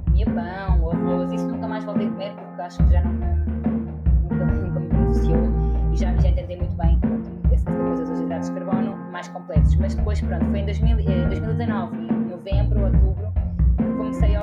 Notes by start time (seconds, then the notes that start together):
Already playing: F2
0.07 kick
0.26 snare, closed hi-hat, maracas
0.49 closed hi-hat
0.68 kick, closed hi-hat
0.91 F3 C4 G#4, snare
1.10 closed hi-hat
1.53 closed hi-hat
1.95 snare, closed hi-hat, maracas
2.38 closed hi-hat
2.79 D#2, kick, closed hi-hat
3.04 snare
3.22 D#2, closed hi-hat
3.47 snare
3.64 snare, closed hi-hat, maracas
3.88 closed hi-hat
4.06 kick, closed hi-hat
4.30 D#3 A#3 A#4, snare
4.48 G2, closed hi-hat
4.90 A#1 D#3 A#3 G4, snare, closed hi-hat
5.16 snare
5.33 snare, closed hi-hat, maracas
5.75 closed hi-hat
6.00 snare
6.18 F2, kick, closed hi-hat
6.42 closed hi-hat
6.59 F2, closed hi-hat
6.83 kick
7.02 snare, closed hi-hat, maracas
7.26 closed hi-hat
7.44 kick, closed hi-hat
7.66 F3 C4 G#4, snare
7.86 closed hi-hat
8.30 closed hi-hat
8.71 snare, closed hi-hat, maracas
9.14 closed hi-hat
9.56 D#2, kick, closed hi-hat
9.80 snare
9.98 D#2, closed hi-hat
10.22 snare
10.40 snare, closed hi-hat, maracas
10.64 closed hi-hat
10.83 kick, closed hi-hat
11.06 D#3 A#3 A#4, snare
11.25 G2, closed hi-hat
11.67 snare, closed hi-hat
11.92 snare
12.09 snare, closed hi-hat, maracas
12.52 A#1, closed hi-hat
12.77 snare
12.94 F2, kick, closed hi-hat
13.17 closed hi-hat
13.36 F2, closed hi-hat
13.59 kick
13.78 C4, snare, closed hi-hat, maracas
14.02 closed hi-hat
14.16 F4
14.20 D#4, kick, closed hi-hat